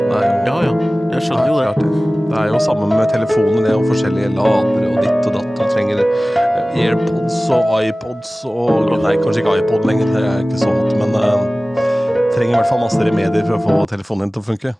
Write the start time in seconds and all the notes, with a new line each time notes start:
Already playing: B2 G#3 D#4 B4 C#5 D#5 E5
0.22 F5
0.61 E3 F3 A3
1.38 E5
1.76 D#3 E3 G#3
2.53 D#5
2.91 E5
3.29 A4
3.68 C3 A3 E4
4.45 B2 G#3 D#4 C#5
4.97 D5
5.05 D#5
5.60 C#5
5.97 B4
6.36 F5
6.75 E3 F3 A3
7.51 E5
8.68 E3 G#3 D#4 C#5
9.06 B4
9.45 A4
9.84 C3 A3 E4
10.61 B2 G#3 D#4 C#5
11.22 D#5
11.77 C#5
12.08 A#4
12.15 B4
12.53 F5
12.91 E3 F3 A3
13.68 D#3 E3 G#3 E5